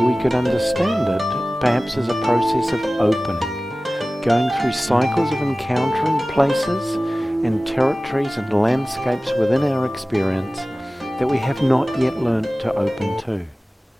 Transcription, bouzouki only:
Already playing: A4
0.31 A#4
0.45 C5
0.76 E5
1.19 D5
1.66 E5
2.09 D5
2.24 A4
2.68 A#4
2.83 C5
3.12 D5
3.41 A#4
3.85 C5
4.01 D5
4.30 F5
4.50 G4
4.60 F4
5.02 G4
5.17 A4
5.31 G4
5.76 A4
6.06 A4
6.19 A#4
6.50 C5
6.63 D5
7.80 G4
8.24 F4
8.68 G4
8.97 G4
9.12 A#4
9.27 C5
9.56 D5
10.14 G4
10.58 F4
11.00 G4
11.29 G4
11.43 A#4
11.57 C5
11.87 D5
11.94 E5
12.01 D5
12.43 C5
12.87 A#4
13.01 A4

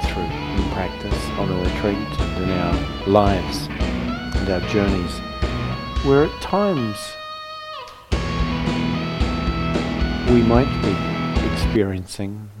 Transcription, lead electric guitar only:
Already playing: G#4
0.31 B4
0.84 B4
1.12 C#5
1.41 B4
1.94 C#5
2.21 E5
2.75 D5
3.02 B4
3.80 D#5
4.08 F#5
4.64 D#5
5.72 C#5
6.25 B4
6.50 C#5
6.77 D#5
8.14 C#5
8.52 B4
8.66 B4
8.94 E5
10.00 F#5
10.28 E5
11.36 C#5
11.62 B4

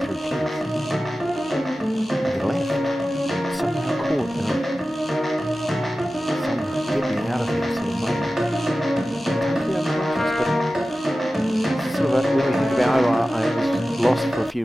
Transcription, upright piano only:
0.31 D#4 F#4 A#4
0.91 D#4 F#4 A4
1.51 C4 F4 A4
2.10 C4 F4 C5
2.70 C#4 F4 A#4
3.29 C#4 F4 A#4
3.89 C#4 F4 C#5
4.49 C#4 F4 C5
5.09 D#4 F#4 A#4
5.69 D#4 F#4 A4
6.29 C4 F4 A4
6.88 C4 F4 C5
7.47 C#4 F4 A#4
8.08 C#4 F4 A#4
8.67 C#4 F4 A#4
9.26 C#4 F4 A#4
9.86 D#4 F#4 A#4
10.46 D#4 F#4 A#4
11.05 C4 F4 A4
11.65 C4 F4 C5
12.24 C#4 F4 A#4
12.84 C#4 F4 A4
13.43 C#4 F4 A#4
14.03 C#4 F4 A#4

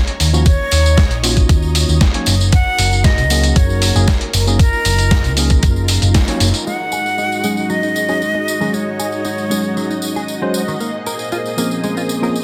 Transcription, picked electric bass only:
0.20 D#2
0.72 D#2
1.11 A#1
1.49 D#2
1.89 D#2
2.27 F#1
2.79 F#1
3.18 C#2
3.56 F#1
3.95 F#1
4.34 F#1
4.85 F#1
5.25 C#2
5.63 F#1
6.02 F#1
6.40 F#1

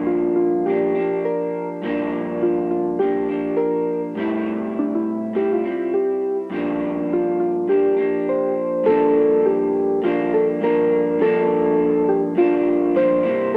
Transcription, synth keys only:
0.07 F4
0.36 F4
0.66 G4
1.25 A#4
2.43 F4
2.71 F4
2.99 G4
3.57 A#4
4.79 D4
4.95 E4
5.36 G4
5.53 F4
5.94 G4
7.13 F4
7.40 F4
7.69 G4
8.29 C5
8.86 A4
9.46 G4
10.04 F4
10.34 A4
10.64 A#4
11.22 A4
12.09 G4
12.38 F4
12.96 C5

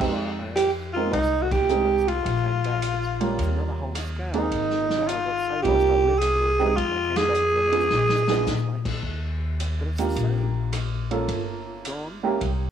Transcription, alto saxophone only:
0.56 G4
0.93 F4
1.13 D#4
1.42 F#4
1.52 G4
2.08 F4
4.34 D#4
5.08 F4
5.62 G4
6.19 G#4
6.76 F4
7.17 G#4

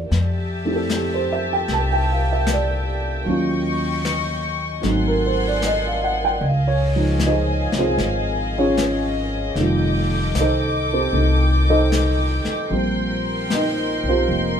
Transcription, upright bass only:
0.11 F2
1.69 C2
3.26 D#2
4.84 G#1
6.41 C#2
7.73 C2
7.98 G#1
9.55 F1
10.34 C2
11.13 C2
12.46 muted upright bass stroke
12.70 A#1
14.04 B1
14.29 F1

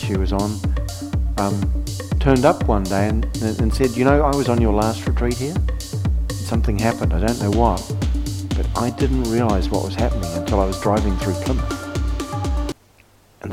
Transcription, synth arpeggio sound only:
0.03 A4
0.15 D4
0.27 D4
0.39 D4
0.64 D4
0.77 D5
0.89 F5
1.01 D4
1.13 D4
1.38 D5
1.50 A4
1.62 D4
1.75 D4
1.87 D4
2.11 D4
2.24 D5
2.36 F5
2.49 D4
2.61 D4
2.85 D5
2.98 A4
3.10 D4
3.23 D4
3.35 D4
3.59 D4
3.72 D5
3.84 F5
3.96 D4
4.08 D4
4.33 D5
4.46 A4
4.58 D4
4.70 D4
4.82 D4
5.07 D4
5.19 D5
5.31 F5
5.44 D4
5.56 D4
5.80 D5
5.93 A4
6.05 D4
6.18 D4
6.30 D4
6.54 D4
6.67 D5
6.79 B3
6.91 D4
7.03 D4
7.28 B3
7.40 A4
7.52 D4
7.77 D5
7.90 A4
8.02 D4
8.14 D4
8.26 D4
8.51 D4
8.64 D5
8.76 F5
8.88 D4
9.00 D4
9.25 D5
9.37 A4
9.49 D4
9.62 D4
9.74 D4
9.98 D4
10.11 D5
10.23 F5
10.36 D4
10.48 D4
10.72 D5
10.85 A4
10.97 D4
11.09 D4
11.21 D4
11.46 D4
11.59 D5
11.70 F5
11.83 D4
11.95 D4
12.20 D5
12.32 G#4
12.44 D4
12.57 D4
12.69 D4

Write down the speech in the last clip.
she was on um, turned up one day and, and said, You know, I was on your last retreat here, and something happened. I don't know what, but I didn't realize what was happening until I was driving through Plymouth. And